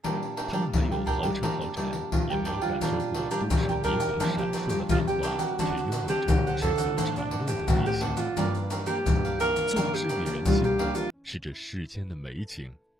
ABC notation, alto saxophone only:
X:1
M:4/4
L:1/16
Q:1/4=86
K:Bb
V:1 name="Alto saxophone"
z12 F G2 F- | F3 G3 B3 G2 G F G2 _G- | _G3 =G3 A3 D2 G ^F G2 =F- | F z2 G3 B3 G2 G F G2 F |]